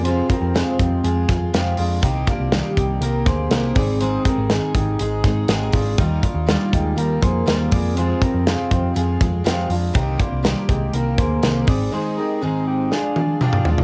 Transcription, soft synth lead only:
\new Staff \with { instrumentName = "Soft synth lead" } { \time 4/4 \key f \dorian \tempo 4 = 121 c'8 c'2. r8 | r4 g4 bes4 bes8 c'8~ | c'4. r2 r8 | r4 g8 aes8 bes2 |
c'8 c'2. r8 | r4 g8 aes8 bes8 bes4 c'8 | ees'4 c'4 d'4. r8 | }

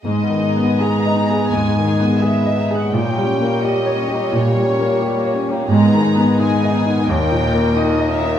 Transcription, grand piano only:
\new Staff \with { instrumentName = "Grand piano" } { \time 4/4 \key gis \minor \tempo 4 = 87 \tuplet 3/2 { gis,8 dis8 b8 gis'8 dis''8 gis'8 gis,8 dis8 b8 gis'8 dis''8 gis'8 } | \tuplet 3/2 { bes,8 g8 bes8 g'8 des''8 g'8 bes,8 g8 bes8 g'8 des''8 g'8 } | \tuplet 3/2 { gis,8 dis8 b8 dis'8 dis''8 dis'8 dis,8 ais,8 ais8 dis'8 dis''8 dis'8 } | }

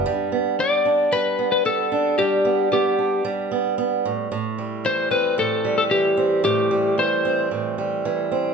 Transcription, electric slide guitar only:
\new Staff \with { instrumentName = "Electric slide guitar" } { \time 4/4 \key g \major \tempo 4 = 112 r4 d''4 b'8. b'16 a'4 | g'4 g'4 r2 | r4 c''8 b'8 a'8. a'16 g'4 | g'4 c''4 r2 | }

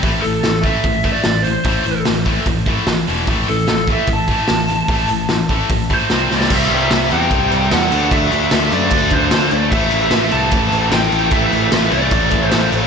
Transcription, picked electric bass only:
\new Staff \with { instrumentName = "Picked electric bass" } { \clef bass \time 4/4 \key a \minor \tempo 4 = 149 a,,8 a,,8 a,,4 a,,4 a,,4 | a,,8 a,,8 a,,4 a,,4 a,,8 e,,8 | a,,8 a,,8 a,,4 a,,4 a,,4 | a,,8 a,,8 a,,4 a,,4 c,8 c,8 |
c,8 c,8 c,8 e,8 c,8 c,8 e,8 d,8 | d,8 d,8 d,8 fis,8 d,8 d,8 d,8 d,8 | a,,8 a,,8 a,,8 c,8 a,,8 a,,8 a,,8 a,,8 | a,,8 a,,8 a,,8 c,8 a,,8 a,,8 a,,8 a,,8 | }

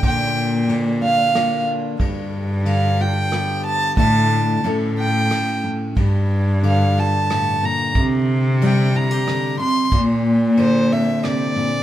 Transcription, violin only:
\new Staff \with { instrumentName = "Violin" } { \time 3/4 \key g \dorian \tempo 4 = 91 g''4 r8 f''4 r8 | r4 f''8 g''4 a''8 | a''4 r8 g''4 r8 | r4 f''8 a''4 bes''8 |
r4 g''8 bes''4 c'''8 | r4 c''8 e''8 d''4 | }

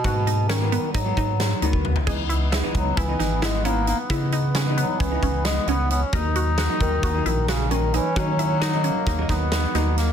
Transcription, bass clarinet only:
\new Staff \with { instrumentName = "Bass clarinet" } { \clef bass \time 9/8 \key cis \dorian \tempo 4. = 89 b,4 dis4 fis2 r8 | r4. fis8 e4 gis8 ais8 ais8 | r4. fis8 e4 gis8 b8 b8 | r4. dis4 dis8 cis8 dis8 e8 |
fis2.~ fis8 r4 | }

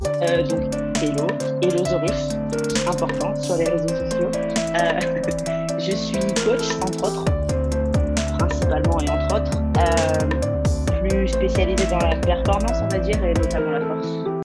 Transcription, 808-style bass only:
\new Staff \with { instrumentName = "808-style bass" } { \clef bass \time 4/4 \key a \phrygian \tempo 4 = 133 r1 | r1 | r1 | r1 |
d,8 d,4 d,4 d,8 d,8 d,8~ | d,4 d,8 d,8 f,8 d,8 a,16 d,16 d,8 | a,,8 a,,4 a,,4 c,8 a,,8 a,,8~ | a,,16 a,16. a,,16. a,,8 a,,8 r2 | }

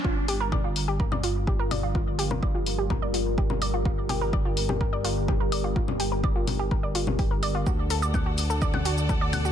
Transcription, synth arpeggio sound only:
\new Staff \with { instrumentName = "Synth arpeggio sound" } { \time 4/4 \key g \minor \tempo 4 = 126 f'16 r16 g'16 bes'16 d''16 f'16 r16 g'16 bes'16 d''16 f'16 r16 g'16 bes'16 d''16 f'16 | f'16 r16 g'16 bes'16 d''16 f'16 r16 g'16 bes'16 d''16 f'16 r16 g'16 bes'16 d''16 f'16 | f'16 r16 g'16 bes'16 d''16 f'16 r16 g'16 bes'16 d''16 f'16 r16 g'16 bes'16 d''16 f'16 | f'16 r16 g'16 bes'16 d''16 f'16 r16 g'16 bes'16 d''16 f'16 r16 g'16 bes'16 d''16 f'16 |
fis'16 r16 a'16 d''16 fis''16 fis'16 r16 a'16 d''16 fis''16 fis'16 r16 a'16 d''16 fis''16 fis'16 | }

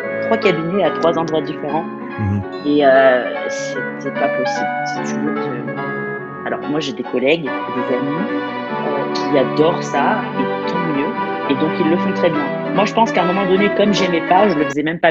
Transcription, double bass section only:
\new Staff \with { instrumentName = "Double bass section" } { \clef bass \time 3/4 \key fis \minor \tempo 4 = 147 a,,4 r4 b,,4 | cis,4 r2 | fis,,4 r2 | d,4 r2 |
d,4 cis,4 cis,4 | fis,,4 r2 | \key b \minor b,,2. | d,2. |
g,,2. | b,,2. | e,4 r2 | e,4 r2 | }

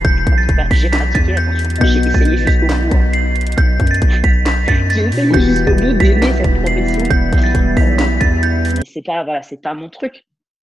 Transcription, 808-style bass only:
\new Staff \with { instrumentName = "808-style bass" } { \clef bass \time 4/4 \key e \minor \tempo 4 = 136 e,,8 b,,8 e,,8 b,,4 e,4. | b,,8. b,,8 a,,16 b,,4 b,,4. | b,,8 fis,8 b,,8 b,,4 fis,4 b,8 | e,,8. e,,8. b,,4 e,,4. |
e,,8 b,,8 e,,8 b,,4 e,4. | }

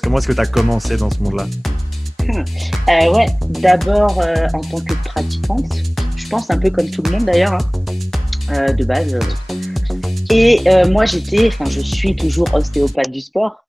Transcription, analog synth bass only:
\new Staff \with { instrumentName = "Analog synth bass" } { \clef bass \time 4/4 \key e \mixolydian \tempo 4 = 111 b,,4. b,,8. b,,16 b,,8 d,4 | e,4. e,8. e,16 e,8 b,,4 | e,4. e,8. e,16 e,8 e,4 | fis,4. fis,8. fis,16 fis,8 cis,4 |
fis,4. fis,8. fis,16 fis,8 d,8 cis,8~ | cis,4. cis,8. cis,16 cis,8 gis,,4 | }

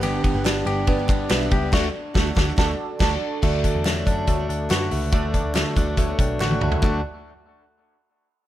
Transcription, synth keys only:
\new Staff \with { instrumentName = "Synth keys" } { \time 4/4 \key d \major \tempo 4 = 141 << { r1 | r1 | r1 | r4. d''8 fis''8 g''8 a''8 b''8 |
r1 | } \\ { <d' g' b' d''>8 r8 <d' g' b' d''>8. r16 <d' g' b' d''>8. r16 <d' g' b' e''>8. r16 | <d' fis' a' d''>8 r8 <d' fis' a'>8 <d' fis' a'>8 <d' fis' a' d'' a''>8 r8 <d' fis' a' d'' a''>8 r8 | <fis' a' d''>8. r16 <fis' a' cis''>8. r16 <fis' a' d''>8. r16 <fis' a' b'>8. r16 | <fis' a' d''>8. r16 <fis' a' d''>8. r16 <fis' a' cis''>8. r16 <fis' a' d''>8. r16 |
<fis' a' d''>8 r2. r8 | } >> }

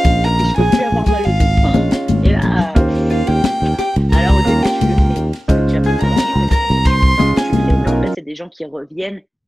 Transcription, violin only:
\new Staff \with { instrumentName = "Violin" } { \time 4/4 \key des \lydian \tempo 4 = 88 f''16 bes''8 aes''8. aes''16 f''4 r4 r16 | r8 f''16 g''8. g''8 bes''8. g''8. r8 | r8 aes''16 bes''8. bes''8 c'''8. aes''8. r8 | }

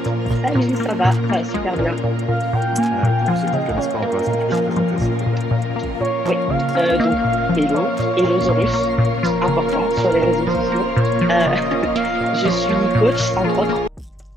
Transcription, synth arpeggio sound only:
\new Staff \with { instrumentName = "Synth arpeggio sound" } { \clef bass \time 4/4 \key bes \minor \tempo 4 = 121 bes,16 r16 bes,16 r16 bes,8 bes16 r16 bes,8 bes8 aes16 r16 bes,8 | bes,16 r16 bes,16 r16 bes,8 bes16 r16 bes,8 f8 des16 r16 des'8 | bes8 bes,8 f8 f8 bes,16 r16 bes,16 r16 bes,8 bes16 r16 | bes,8 f8 des16 r16 des'8 bes8 bes,8 f8 f8 |
bes,16 r16 bes,16 r16 bes,8 bes16 r16 bes,8 f8 des16 r16 des'8 | bes,16 r16 bes,16 r16 f8 bes16 r16 bes,8 f8 des16 r16 des'8 | bes8 bes,8 f8 f8 bes,16 r16 bes,16 r16 f8 bes16 r16 | }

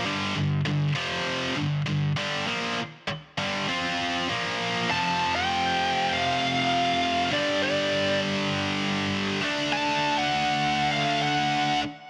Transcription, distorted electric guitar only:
\new Staff \with { instrumentName = "Distorted electric guitar" } { \clef bass \time 4/4 \key g \minor \tempo 4 = 99 <g, d g>8 <g, d>8 <g, d>8 <f, c f>4 <g, d>8 <g, d>8 <g, d g>8 | <bes, f bes>8 r4 <g, d g>8 <f c' f'>4 <bes, f bes>4 | \key f \mixolydian <f, c f>1 | <g, d g>2.~ <g, d g>8 <d a d'>8~ |
<d a d'>2.~ <d a d'>8 r8 | }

